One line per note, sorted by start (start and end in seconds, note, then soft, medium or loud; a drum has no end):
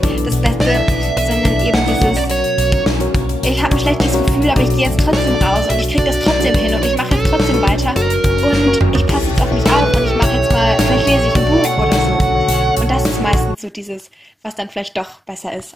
0.03 0.24 B1 medium
0.03 0.84 B2 medium
0.03 1.16 E3 medium
0.03 0.31 D4 medium
0.03 0.31 E4 medium
0.03 0.32 A4 medium
0.03 0.32 D5 medium
0.03 kick medium
0.03 closed hi-hat medium
0.18 closed hi-hat soft
0.31 0.52 B1 medium
0.31 0.87 B3 medium
0.31 closed hi-hat medium
0.45 0.64 D4 medium
0.45 0.65 E4 medium
0.45 0.65 A4 medium
0.45 0.65 D5 medium
0.45 kick loud
0.45 closed hi-hat medium
0.60 0.80 B1 medium
0.60 1.44 D4 medium
0.60 1.17 E5 medium
0.60 snare medium
0.74 1.21 D4 medium
0.74 1.21 E4 medium
0.74 1.21 A4 medium
0.74 1.21 D5 medium
0.74 closed hi-hat soft
0.88 1.09 B1 medium
0.88 1.73 B3 medium
0.88 kick medium
0.88 closed hi-hat medium
1.03 closed hi-hat soft
1.16 1.37 B1 medium
1.16 2.01 E3 medium
1.16 1.76 E5 medium
1.16 closed hi-hat medium
1.31 closed hi-hat medium
1.44 1.66 B1 medium
1.44 1.73 D4 medium
1.44 2.07 D4 medium
1.44 1.73 E4 medium
1.44 1.73 A4 medium
1.44 1.73 D5 medium
1.44 kick medium
1.44 closed hi-hat medium
1.59 closed hi-hat soft
1.73 1.94 B1 medium
1.73 1.87 A3 medium
1.73 2.18 F#5 medium
1.73 snare loud
1.87 2.07 B3 soft
1.87 2.01 D4 medium
1.87 2.01 E4 medium
1.87 2.02 A4 medium
1.87 2.02 D5 medium
1.87 closed hi-hat soft
2.01 2.42 B1 medium
2.01 2.82 B2 medium
2.01 2.30 F#3 medium
2.01 2.58 C#4 medium
2.01 2.58 F#4 medium
2.01 2.58 A#4 medium
2.01 2.59 C#5 medium
2.01 kick medium
2.01 closed hi-hat medium
2.16 2.22 D5 medium
2.16 closed hi-hat soft
2.30 3.43 F#3 medium
2.30 2.83 C#5 medium
2.30 closed hi-hat medium
2.44 closed hi-hat soft
2.58 2.78 B1 medium
2.58 3.14 A#3 medium
2.58 closed hi-hat medium
2.72 2.91 C#4 medium
2.72 2.91 F#4 medium
2.72 2.91 A#4 medium
2.72 2.91 C#5 medium
2.72 kick loud
2.72 closed hi-hat medium
2.86 3.07 B1 loud
2.86 3.71 C#4 medium
2.86 snare medium
3.00 3.47 C#4 medium
3.00 3.47 F#4 medium
3.00 3.47 A#4 medium
3.00 3.48 C#5 medium
3.00 closed hi-hat soft
3.14 3.35 B1 medium
3.14 3.99 A#3 medium
3.14 kick medium
3.14 closed hi-hat medium
3.29 closed hi-hat medium
3.43 3.63 B1 medium
3.43 4.28 F#3 medium
3.43 closed hi-hat medium
3.57 closed hi-hat medium
3.71 3.92 B1 medium
3.71 3.99 C#4 medium
3.71 4.62 C#4 medium
3.71 3.99 F#4 medium
3.71 4.00 A#4 medium
3.71 4.00 C#5 medium
3.71 3.84 D5 medium
3.71 kick medium
3.71 closed hi-hat medium
3.86 3.99 E5 medium
3.86 closed hi-hat soft
4.00 4.20 B1 medium
4.00 4.62 A#3 medium
4.00 4.26 F#5 medium
4.00 snare loud
4.13 4.42 C#4 medium
4.13 4.42 F#4 medium
4.13 4.42 A#4 medium
4.13 4.42 C#5 medium
4.13 closed hi-hat soft
4.28 4.48 B1 loud
4.28 4.56 F#3 medium
4.28 4.54 A#5 medium
4.28 kick loud
4.28 closed hi-hat medium
4.42 closed hi-hat soft
4.56 4.77 B1 medium
4.56 5.37 B2 medium
4.56 5.69 F#3 medium
4.56 4.84 D4 medium
4.56 4.84 F#4 medium
4.56 4.85 A4 medium
4.56 4.85 D5 loud
4.56 kick medium
4.56 closed hi-hat medium
4.70 closed hi-hat soft
4.85 5.05 B1 medium
4.85 5.40 A3 medium
4.85 closed hi-hat medium
4.98 5.17 D4 medium
4.98 5.17 F#4 medium
4.98 5.18 A4 medium
4.98 5.18 D5 medium
4.98 kick loud
4.98 closed hi-hat medium
5.13 5.33 B1 loud
5.13 5.97 D4 medium
5.13 5.70 D5 medium
5.13 snare loud
5.27 5.74 D4 medium
5.27 5.74 F#4 medium
5.27 5.74 A4 medium
5.27 5.74 D5 medium
5.27 closed hi-hat soft
5.41 5.61 B1 medium
5.41 6.25 A3 medium
5.41 kick medium
5.41 closed hi-hat medium
5.56 closed hi-hat soft
5.70 5.90 B1 medium
5.70 6.54 F#3 medium
5.70 5.78 E5 loud
5.70 closed hi-hat medium
5.84 closed hi-hat soft
5.98 6.18 B1 medium
5.98 6.26 D4 medium
5.98 6.60 D4 medium
5.98 6.26 F#4 medium
5.98 6.26 A4 medium
5.98 6.83 D5 loud
5.98 6.26 D5 medium
5.98 kick medium
5.98 closed hi-hat medium
6.12 closed hi-hat soft
6.26 6.47 B1 medium
6.26 6.60 A3 medium
6.26 snare loud
6.40 6.53 D4 medium
6.40 6.53 F#4 medium
6.40 6.55 A4 medium
6.40 6.55 D5 medium
6.40 closed hi-hat medium
6.54 6.95 B1 medium
6.54 7.36 B2 medium
6.54 6.82 F#3 medium
6.54 7.11 D4 medium
6.54 7.11 F#4 medium
6.54 7.11 B4 medium
6.54 7.12 C#5 medium
6.54 kick loud
6.54 closed hi-hat medium
6.68 closed hi-hat medium
6.82 7.95 F#3 medium
6.82 6.91 C#5 medium
6.82 closed hi-hat medium
6.97 closed hi-hat soft
7.11 7.32 B1 medium
7.11 7.67 C#4 medium
7.11 7.64 A4 medium
7.11 kick medium
7.11 closed hi-hat medium
7.25 7.44 D4 medium
7.25 7.44 F#4 medium
7.25 7.44 B4 medium
7.25 7.44 C#5 medium
7.25 kick loud
7.25 closed hi-hat medium
7.39 7.60 B1 loud
7.39 8.02 D4 medium
7.39 snare loud
7.53 7.96 D4 medium
7.53 7.95 F#4 medium
7.53 7.96 B4 medium
7.53 7.96 C#5 medium
7.53 closed hi-hat soft
7.67 7.88 B1 medium
7.67 8.24 C#4 medium
7.67 kick medium
7.67 closed hi-hat medium
7.82 closed hi-hat medium
7.96 8.16 F#1 medium
7.96 8.80 F#3 medium
7.96 8.18 C#4 medium
7.96 8.19 F#4 medium
7.96 8.77 A#4 loud
7.96 8.19 A#4 medium
7.96 8.19 C#5 medium
7.96 closed hi-hat medium
8.10 closed hi-hat medium
8.24 8.45 F#1 medium
8.24 8.52 C#4 medium
8.24 9.37 C#4 medium
8.24 8.52 F#4 medium
8.24 8.52 A#4 medium
8.24 8.53 C#5 medium
8.24 kick medium
8.24 closed hi-hat medium
8.38 closed hi-hat soft
8.53 8.73 F#1 loud
8.53 9.15 A#3 medium
8.53 snare medium
8.66 8.94 C#4 medium
8.66 8.95 F#4 medium
8.66 8.95 A#4 medium
8.66 8.95 C#5 medium
8.81 9.01 F#1 medium
8.81 9.09 F#3 medium
8.81 mid tom medium
8.95 floor tom medium
9.09 9.30 B1 loud
9.09 9.90 B2 medium
9.09 11.36 E3 medium
9.09 9.37 E4 medium
9.09 9.37 G4 medium
9.09 9.93 G4 medium
9.09 13.55 A4 medium
9.09 9.37 A4 medium
9.09 9.37 C#5 medium
9.09 11.33 E5 medium
9.09 11.33 G5 medium
9.09 13.55 C#6 medium
9.09 kick medium
9.09 crash medium
9.37 9.52 B3 medium
9.37 kick medium
9.37 closed hi-hat medium
9.51 9.62 B1 medium
9.51 10.21 C#4 soft
9.51 9.98 E4 medium
9.51 9.98 G4 medium
9.51 9.98 A4 medium
9.51 9.99 C#5 medium
9.66 9.86 B1 loud
9.66 11.35 A3 medium
9.66 10.11 B4 medium
9.66 snare loud
9.66 closed hi-hat medium
9.94 10.14 B1 medium
9.94 10.49 G4 medium
9.94 kick medium
9.94 closed hi-hat medium
10.11 10.24 A4 medium
10.22 10.43 B1 loud
10.22 10.78 C#4 medium
10.22 10.97 E4 medium
10.22 10.97 G4 medium
10.22 10.97 A4 medium
10.22 11.36 C#5 medium
10.22 10.97 C#5 medium
10.22 kick medium
10.22 closed hi-hat medium
10.50 10.71 B1 medium
10.50 11.06 G4 medium
10.50 kick medium
10.50 closed hi-hat medium
10.79 10.99 A1 medium
10.79 11.63 C#4 medium
10.79 snare loud
10.79 closed hi-hat medium
11.07 11.27 A#1 medium
11.07 11.35 G4 medium
11.07 closed hi-hat medium
11.35 11.56 B1 loud
11.35 12.16 B2 medium
11.35 11.91 A3 medium
11.35 11.63 D4 medium
11.35 11.63 F#4 medium
11.35 12.20 F#4 medium
11.35 11.64 A4 medium
11.35 13.55 C#5 medium
11.35 11.64 C#5 medium
11.35 11.65 D5 medium
11.35 13.55 F#5 medium
11.35 kick loud
11.35 closed hi-hat medium
11.64 12.47 C#4 medium
11.64 11.92 F#5 loud
11.64 closed hi-hat medium
11.77 11.88 B1 medium
11.77 12.15 D3 medium
11.77 12.15 F#4 medium
11.77 12.16 A4 medium
11.77 12.16 C#5 medium
11.92 12.12 B1 loud
11.92 13.55 A3 medium
11.92 12.74 F#5 medium
11.92 snare medium
11.92 closed hi-hat medium
12.20 12.41 B1 medium
12.20 12.77 F#4 medium
12.20 kick medium
12.20 closed hi-hat medium
12.34 13.09 D3 medium
12.34 13.09 F#4 medium
12.34 13.10 A4 medium
12.34 13.10 C#5 medium
12.48 12.69 B1 loud
12.48 13.04 C#4 medium
12.48 closed hi-hat medium
12.77 13.05 B1 medium
12.77 13.33 F#4 medium
12.77 closed hi-hat medium
13.05 13.26 A1 medium
13.05 13.55 C#4 medium
13.05 snare loud
13.05 closed hi-hat loud
13.33 13.54 A#1 medium
13.33 13.55 F#4 medium
13.33 kick loud
13.33 closed hi-hat medium